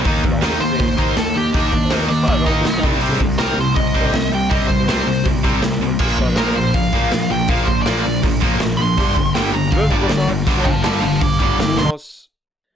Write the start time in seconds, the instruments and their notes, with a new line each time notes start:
0.04 picked electric bass D#2, overdriven electric guitar D#3 A#3 D#4, kick, open hi-hat
0.24 picked electric bass D#2, overdriven electric guitar D#3 A#3, kick
0.42 picked electric bass D#2, overdriven electric guitar D#3 A#3 D#4, snare, open hi-hat
0.60 picked electric bass D#2, overdriven electric guitar D#3 A#3, lead electric guitar C5
0.79 picked electric bass D#2, overdriven electric guitar D#3 A#3, kick, open hi-hat
0.97 picked electric bass D#2, overdriven electric guitar D#3 A#3 D#4, kick
1.17 picked electric bass D#2, overdriven electric guitar D#3 A#3, lead electric guitar A4, snare, open hi-hat
1.36 picked electric bass D#2, overdriven electric guitar D#3 A#3, lead electric guitar G4
1.54 picked electric bass D#2, overdriven electric guitar D#3 A#3 D#4, lead electric guitar D4, kick, open hi-hat
1.72 picked electric bass D#2, overdriven electric guitar D#3 A#3, kick
1.90 picked electric bass D#2, overdriven electric guitar D#3 A#3 D#4, snare, open hi-hat
2.08 picked electric bass D#2, overdriven electric guitar D#3 A#3, lead electric guitar D4
2.27 picked electric bass D#2, overdriven electric guitar D#3 A#3, kick, open hi-hat
2.46 picked electric bass D#2, overdriven electric guitar D#3 A#3 D#4, lead electric guitar D#4, kick
2.64 picked electric bass B1, overdriven electric guitar D#3 A#3, snare, open hi-hat
2.83 picked electric bass C2, overdriven electric guitar C3 G3 C4, kick
3.01 picked electric bass C2, overdriven electric guitar C3 G3 C4, open hi-hat
3.20 picked electric bass C2, overdriven electric guitar C3 G3, kick
3.38 picked electric bass C2, overdriven electric guitar C3 G3 C4, lead electric guitar A#4, snare, open hi-hat
3.56 picked electric bass C2, overdriven electric guitar C3 G3, lead electric guitar C5
3.76 picked electric bass C2, overdriven electric guitar C3 G3, lead electric guitar D#5, kick, open hi-hat
3.95 picked electric bass C2, overdriven electric guitar C3 G3 C4, kick
4.12 picked electric bass C2, overdriven electric guitar C3 G3, snare, open hi-hat
4.31 picked electric bass C2, overdriven electric guitar C3 G3, lead electric guitar G5
4.50 picked electric bass C2, overdriven electric guitar C3 G3 C4, lead electric guitar D#5, kick, open hi-hat
4.68 picked electric bass C2, overdriven electric guitar C3 G3, lead electric guitar C5, kick
4.88 picked electric bass C2, overdriven electric guitar C3 G3 C4, lead electric guitar C5, snare, open hi-hat
5.07 picked electric bass C2, overdriven electric guitar C3 G3
5.25 picked electric bass C2, overdriven electric guitar C3 G3, kick, open hi-hat
5.43 picked electric bass C2, overdriven electric guitar C3 G3 C4, kick
5.62 picked electric bass C2, overdriven electric guitar C3 G3, snare, open hi-hat
5.79 picked electric bass C2, overdriven electric guitar C3 G3
5.99 picked electric bass A#1, overdriven electric guitar A#2 F3 A#3, kick, crash
6.18 picked electric bass A#1, overdriven electric guitar A#2 F3, kick
6.36 picked electric bass A#1, overdriven electric guitar A#2 F3 A#3, lead electric guitar A#4, snare, open hi-hat
6.55 picked electric bass A#1, overdriven electric guitar A#2 F3, lead electric guitar C5
6.74 picked electric bass A#1, overdriven electric guitar A#2 F3, lead electric guitar F5, kick, open hi-hat
6.93 picked electric bass A#1, overdriven electric guitar A#2 F3 A#3, kick
7.12 picked electric bass A#1, overdriven electric guitar A#2 F3, snare, open hi-hat
7.30 picked electric bass A#1, overdriven electric guitar A#2 F3, lead electric guitar G5
7.48 picked electric bass A#1, overdriven electric guitar A#2 F3 A#3, lead electric guitar F5, kick, open hi-hat
7.65 picked electric bass A#1, overdriven electric guitar A#2 F3, lead electric guitar C5, kick
7.82 lead electric guitar D5, snare, open hi-hat
7.86 picked electric bass A#1, overdriven electric guitar A#2 F3 A#3
8.06 picked electric bass A#1, overdriven electric guitar A#2 F3
8.23 picked electric bass A#1, overdriven electric guitar A#2 F3, kick, open hi-hat
8.42 picked electric bass A#1, overdriven electric guitar A#2 F3 A#3, kick
8.60 picked electric bass A#1, overdriven electric guitar A#2 F3, snare, open hi-hat
8.77 picked electric bass A#1, overdriven electric guitar A#2 F3, lead electric guitar C6
8.97 picked electric bass G1, overdriven electric guitar G2 D3 G3, kick, open hi-hat
9.16 picked electric bass G1, overdriven electric guitar G2 D3, kick
9.34 picked electric bass G1, overdriven electric guitar G2 D3 G3, lead electric guitar G5, snare, open hi-hat
9.53 picked electric bass G1, overdriven electric guitar G2 D3, lead electric guitar A#5
9.71 picked electric bass G1, overdriven electric guitar G2 D3, lead electric guitar F5, kick, open hi-hat
9.90 picked electric bass G1, overdriven electric guitar G2 D3 G3, lead electric guitar D5, kick
10.09 picked electric bass G1, overdriven electric guitar G2 D3, snare, open hi-hat
10.28 picked electric bass G1, overdriven electric guitar G2 D3
10.47 picked electric bass G1, overdriven electric guitar G2 D3 G3, kick, open hi-hat
10.64 picked electric bass G1, overdriven electric guitar G2 D3, lead electric guitar F5 A5, kick
10.83 picked electric bass G1, overdriven electric guitar G2 D3 G3, lead electric guitar F5 A5, snare, open hi-hat
11.00 picked electric bass G1, overdriven electric guitar G2 D3, lead electric guitar F5 A5
11.06 distorted electric guitar D3
11.20 picked electric bass G1, overdriven electric guitar G2 D3, lead electric guitar F5 D6, kick, open hi-hat
11.39 picked electric bass G1, overdriven electric guitar G2 D3 G3, lead electric guitar F5 D6, kick
11.58 picked electric bass G1, overdriven electric guitar G2 D3, lead electric guitar F5 D6, snare, open hi-hat
11.77 picked electric bass B1, overdriven electric guitar G2 D3, lead electric guitar C6, snare